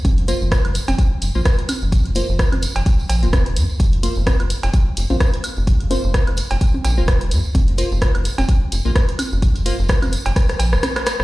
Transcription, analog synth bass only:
0.05 F1
0.41 F1
0.65 F1
0.88 F1
1.22 F1
1.35 A#1
1.82 F1
2.29 F1
2.52 F1
2.76 F1
3.10 A#1
3.23 D#1
3.56 F2
3.80 F1
4.16 F1
4.40 F1
4.63 F1
4.97 F1
5.10 A#1
5.57 F1
6.04 F1
6.27 F1
6.51 F1
6.85 A#1
6.98 D#1
7.31 F2
7.55 F1
7.92 F1
8.15 F1
8.38 F1
8.72 F1
8.85 A#1
9.32 F1
9.79 F1
10.02 F1
10.26 F1
10.60 A#1
10.73 D#1
11.20 D#1

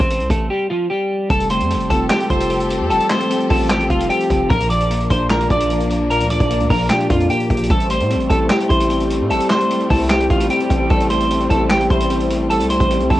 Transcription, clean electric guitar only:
Already playing: C4 C5
0.30 A3 A4
0.50 G3 G4
0.70 F3 F4
0.90 G3 G4
1.30 A4 A5
1.50 C5 C6
1.90 A4 A5
2.10 G4 G5
2.30 C5 C6
2.90 A4 A5
3.11 C5 C6
3.50 A4 A5
3.71 G4 G5
3.90 F4 F5
4.10 G4 G5
4.50 A#4 A#5
4.70 D5 D6
5.11 C5 C6
5.30 A#4 A#5
5.51 D5 D6
6.10 A#4 A#5
6.30 D5 D6
6.70 A#4 A#5
6.90 G4 G5
7.10 F4 F5
7.30 G4 G5
7.70 A4 A5
7.91 C5 C6
8.30 A4 A5
8.51 G4 G5
8.69 C5 C6
9.31 A4 A5
9.50 C5 C6
9.90 A4 A5
10.10 G4 G5
10.30 F4 F5
10.50 G4 G5
10.90 A4 A5
11.10 C5 C6
11.50 A4 A5
11.70 G4 G5
11.90 C5 C6
12.50 A4 A5
12.70 C5 C6
13.10 A4 A5

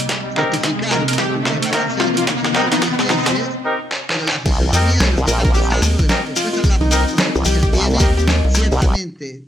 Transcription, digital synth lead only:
0.91 A#4
1.08 A#4
1.18 G4
2.00 F4
2.18 F4
2.72 D#4
3.09 D#4
5.28 A#4
5.45 A#4
5.54 G4
6.36 F4
6.53 F4
6.81 D#4
7.45 G4
7.62 G4
8.00 G4
8.17 G4

